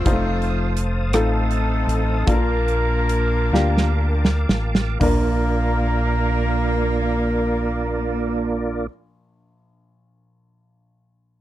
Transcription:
Already playing: F3 A3 C4 F4 C5
0.05 F1 G3 D#4 F4 C5 F5 A5 D#6, kick, closed hi-hat
0.12 A3
0.42 closed hi-hat
0.77 closed hi-hat
1.13 A1 A3 D#4 F4 A4, cross-stick, closed hi-hat
1.17 C4 D#4
1.51 closed hi-hat
1.87 A1, closed hi-hat
2.27 A#1 A#2 A#3 D4 F4 A4 A#4 F5 D6, kick, closed hi-hat
2.34 A#4
2.68 closed hi-hat
3.09 closed hi-hat
3.52 D2 A#3 D4 F4 G4, snare
3.77 snare
4.25 snare
4.49 A1, snare
4.75 snare
5.00 A#1 A#3 D4 F4 A#4 D5, kick, floor tom, open hi-hat

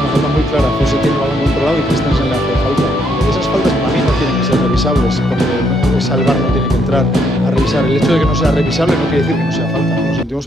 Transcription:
Already playing: D3 F#3 A3 D4 F#4 A4 D5
0.02 E4 F#4 A4, snare
0.13 D2 D3 F#3 A3 D4 E4 F#4 A4, snare, closed hi-hat
0.35 D3 F#3 A3 D4 E4 F#4 A4, kick
0.46 E4 F#4 A4
0.58 A1 A2 E3 A3 C#4 E4 A4 C#5, kick, closed hi-hat
0.79 A1 A2 E3 A3 C#4 E4 A4 C#5, kick, snare
0.91 A3 C#4 E4 C#5
1.00 A1 A2 E3 A3 C#4 A4, snare, closed hi-hat
1.04 E4 C#5
1.22 A1 A2 E3 A3 C#4 E4 A4 C#5 E5
1.45 A1 A2 E3 A3 C#4 E4 A4, kick, closed hi-hat
1.57 A3 C#4 E4 C#5
1.66 A1 A2 E3 A3 C#4 E4 A4 E5
1.70 C#5
1.78 A3 C#4 E4 C#5
1.88 A1 A2 E3 A3 C#4 E4 A4 C#5, snare, closed hi-hat
2.10 G1 G2 D3 G3 B3 D4 G4 D5, kick
2.14 B4
2.22 D4 G4 B4
2.31 G1 G2 D3 G3 B3 D4 G4 D5, closed hi-hat
2.36 B4
2.54 G1 G2 D3 G3 B3 D4 G4 B4, kick
2.66 D4 G4 B4
2.76 G1 G2 D3 G3 B3 D4 G4 B4, snare, closed hi-hat
2.98 B1 G2 D3 G3 B3 D4 G4 B4 C#5
3.19 A1 A2 E3 A3 C#4 E4 A4, kick, closed hi-hat
3.32 A3 C#4 E4 A4
3.42 A1 A2 E3 A3 C#4 E4 A4
3.54 A3 C#4 E4 A4, snare
3.64 C#2 A2 E3 A3 C#4 E4 A4, snare, closed hi-hat
3.86 A2 E3 A3 C#4 E4 A4, snare
3.97 A3 C#4 E4 A4, snare
4.08 B1 B2 F#3 B3 D4 F#4 B4 D5, kick, crash
4.30 B2 F#3
4.41 B3 D4 F#4 B4
4.51 B1 B2 F#3 B3 D4, snare, closed hi-hat
4.55 F#4 B4
4.73 B1 B2 F#3 B3 D4 F#4, kick
4.78 B4
4.85 D4 F#4 B4
4.89 B3
4.96 B1 B2 F#3 F#5, kick, closed hi-hat
5.06 B3 D4 F#4 B4
5.15 B1 B2 F#3 B3 D4 F#4
5.20 B4
5.27 B3 D4 F#4 B4
5.32 G5
5.37 F#2 B2 F#3 B3 D4 F#4 B4, snare, closed hi-hat
5.50 B3 D4 F#4 B4
5.60 B1 B2 F#3 B3 D4 F#4 B4
5.65 F#5
5.83 B1 B2 F#3 B3 D4 F#4 B4, kick, closed hi-hat
6.03 B1 B2 F#3
6.15 B3 D4 F#4 B4 E5
6.25 B1 B2 F#3 B3 D4 F#4, snare, closed hi-hat
6.29 B4 D5
6.48 B1 B2 F#3 B3 D4 F#4 B4, kick
6.58 B3 D4 F#4 B4
6.70 F#1 B2 F#3, kick, closed hi-hat
6.81 B3 D4 F#4 B4
6.91 B1 B2 F#3 B3 D4 F#4 B4
7.03 B3 D4 F#4 B4
7.13 B1 B2 F#3 B3 D4 F#4 B4, snare, closed hi-hat
7.26 B3 D4 F#4 B4
7.35 B2 F#3 B3 D4 F#4
7.40 B4
7.56 A1 A2 E3 A3 C#4 E4 C#5, kick, closed hi-hat
7.70 snare
7.79 A2 E3
7.91 A3 C#4 E4 C#5
8.00 A1 A2 E3 A3 C#4 E4 C#5, snare, closed hi-hat
8.22 A1 A2 E3 A3 C#4 E4 C#5, kick
8.41 A1 E5, kick, closed hi-hat
8.45 A2 E3
8.55 A3 C#4 E4 C#5
8.66 A1 A2 E3 A3 C#4 E4 C#5
8.72 F#5
8.78 A3 C#4 E4 C#5
8.87 E2 A2 E3 A3 C#4 C#5, snare, closed hi-hat
8.99 A3 C#4 E4 C#5 G5
9.10 E2 A2 E3 A3 C#4 E4 C#5
9.28 A5
9.32 A2 E3 A3 C#4 E4 C#5
9.55 A2 E3
9.65 A3 C#4 E4 C#5
9.75 A2 E3 A3 C#4 E4 C#5
9.96 A2 E3 A3 C#4 E4 C#5
10.05 A3 C#4 E4 C#5
10.19 A2 E3

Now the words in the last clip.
una falta muy clara. José tiene el balón controlado y Christensen le hace falta. Eh, esas faltas para mí no tienen que ser revisables porque no, bar no tiene que entrar a revisar. El hecho de que no sea revisable no quiere decir que no sea falta. Nos sentimos